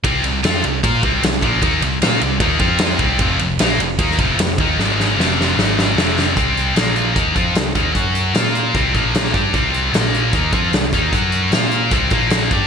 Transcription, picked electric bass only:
X:1
M:4/4
L:1/8
Q:1/4=152
K:F
V:1 name="Picked electric bass" clef=bass
C,, C,, F,, C,, B,, C,, C,, B,,, | _E,, C,, B,, C,, E,, F,,2 C,, | F,,, F,,, B,,, F,,, _E,, F,,, F,,, E,, | _A,,,2 F,,,2 A,,,2 F,,,2 |
C,,2 B,,,2 _E,, F,, C,, E,, | ^F,,2 B,,2 C,, B,,,2 G,, | C,,2 B,,,2 _E,, F,, C,, E,, | ^F,,2 B,,2 C,, B,,,2 G,, |]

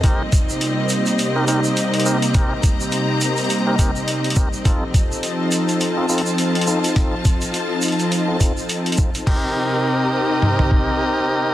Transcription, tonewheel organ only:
X:1
M:4/4
L:1/16
Q:"Swing 16ths" 1/4=104
K:Cdor
V:1 name="Tonewheel organ"
[CEGB] z8 [CEGB] [CEGB] z3 [CEGB] z | [CEGB] z8 [CEGB] [CEGB] z3 [CEGB] z | [CEFA] z8 [CEFA] [CEFA] z3 [CEFA] z | [CEFA] z8 [CEFA] [CEFA] z3 [CEFA] z |
[CEGB]16 |]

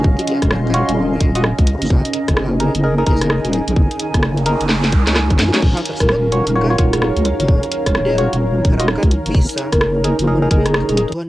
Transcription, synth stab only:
X:1
M:4/4
L:1/16
Q:"Swing 16ths" 1/4=129
K:Ebdor
V:1 name="Synth stab"
[FGd]6 [FGd] z4 [FGe] z4 | z6 [EAB] z [EAB] [EAB] [EAB]6- | [EAB]6 [EAB] z4 [EAd] z3 [EAd] | z6 [FGd] z [FGd] [FGd] [FGd]6- |
[FGd]6 [FGd] z4 [FGe] z4 | z6 [EAB] z [EAB] [EAB] [EAB]6 |]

